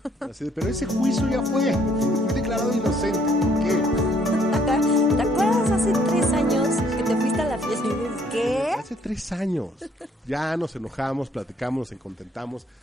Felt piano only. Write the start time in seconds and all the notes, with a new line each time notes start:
0.61 F#3
0.89 A3
1.17 C#4
1.74 A3
2.01 F#3
2.30 F#3
2.58 A3
2.86 D4
3.42 A3
3.70 F#3
3.97 F#3
4.26 A3
4.54 D4
5.10 B3
5.38 A3
5.66 A3
5.94 B3
6.22 E4
6.78 B3
7.06 A3
7.34 F#3
7.62 B3
7.89 C#4
8.46 B3
8.74 F#4
9.02 F#4
9.30 D4